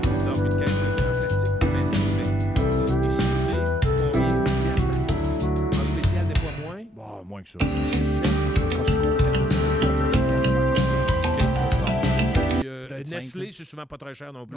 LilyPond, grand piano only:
\new Staff \with { instrumentName = "Grand piano" } { \time 4/4 \key d \mixolydian \tempo 4 = 95 <e g b cis' d'>4. r4 <e g b d'>4 r8 | <e g c' e'>4. r4 <e g c' e'>4 r8 | <fis a d' e'>4. r2 r8 | <a c' d' g'>4. r2 <a c' d' g'>8 |
<a c' e' g'>4. b''16 a''16 g''16 fis''8 e''16 e''8 <b d' e' g' d''>8 | }